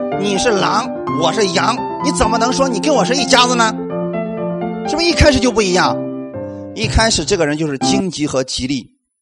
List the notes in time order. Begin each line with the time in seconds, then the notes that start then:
Already playing: D5
0.00 G4
0.12 D3 F5
0.24 B3
0.36 D4 G5
0.48 F4
0.59 D3
0.71 B3
0.83 D4
0.95 F4
1.07 C3 C6
1.20 C4
1.31 G3
1.43 E4
1.54 C3
1.66 C4
1.77 G3 A5
1.90 E4
2.00 F3 B5
2.13 F4
2.24 C4 A5
2.36 A4
2.48 F3
2.60 F4
2.70 C4
2.83 A4
2.94 F3 G5
3.06 F4
3.18 C4 F5
3.31 A4
3.42 F3
3.55 F4
3.66 C4
3.78 A4
3.90 F3 D5
4.02 F4
4.13 A3 E5
4.26 A4
4.37 F3 D5
4.50 F4
4.61 A3 F5
4.74 A4
4.85 G3 G5
4.98 E4
5.10 C4 D5
5.22 G4
5.34 G3
5.46 F4
5.59 B3
5.71 G4
5.83 C3 E4 G4 D5
6.34 G2 C5
6.83 C2
7.81 C3 C4 E4 G4 G5
7.94 E5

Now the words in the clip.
你是狼，我是羊，你怎么能说你跟我是一家子呢？是不是一开始就不一样？一开始这个人就是荆棘和吉利，